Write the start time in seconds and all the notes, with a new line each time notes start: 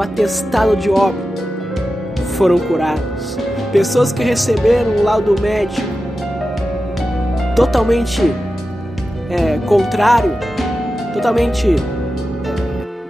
Already playing: D#2 D#3 F#3 C#4 F4 D#5
0.16 C#5, closed hi-hat
0.56 C#5, kick, closed hi-hat
0.96 A#2 F#3 C#4 F4 A#4, snare, closed hi-hat
1.31 A#4
1.36 B4, closed hi-hat
1.71 C5
1.76 B1 C#5, kick, closed hi-hat
2.16 C#2 F3 B3 C#4 D#4 F4 G#4 B4, kick, closed hi-hat
2.57 A#4, closed hi-hat
2.91 C#5
2.96 B4, kick, closed hi-hat
3.37 G#2 C#5, snare
3.57 snare
3.71 A#4
3.77 B4, high tom
3.97 mid tom
4.17 F1 D#5, mid tom
4.37 floor tom
4.56 F#1 F#3 G#3 A#3 C#4 F4 C#5, kick, crash
4.79 B4
4.97 A#4, closed hi-hat
5.18 G#4
5.37 kick, closed hi-hat
5.77 C#2 G#3 A#3 F4, snare, clap, closed hi-hat
6.18 F5, closed hi-hat
6.41 D#5
6.57 A#1 C#5, kick, closed hi-hat
6.97 B1 B2 D#3 A#3 C#4 D#4 F#5, kick, closed hi-hat
7.33 E5
7.37 F5, closed hi-hat
7.59 D#5
7.77 B4, kick, closed hi-hat
8.17 F#2 D#5, snare, clap, closed hi-hat
8.58 closed hi-hat
8.98 F#1, kick, closed hi-hat
9.37 G#1 D#3 G#3 A#3 B3 F#4, kick, closed hi-hat
9.79 F#5, closed hi-hat
10.00 F5
10.17 D#5, kick, closed hi-hat
10.58 D#2 A#3 B3 F#4 F#5, snare, clap, closed hi-hat
10.98 F5, closed hi-hat
11.19 D#5
11.38 B1 D#5, kick, closed hi-hat
11.76 C#2 F#3 B3 C#4 D#4 F#4 G#4 B4, kick, closed hi-hat
12.17 closed hi-hat
12.56 kick, closed hi-hat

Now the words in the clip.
atestado de óbito foram curadas. Pessoas que receberam o laudo médico totalmente é, contrário, totalmente é,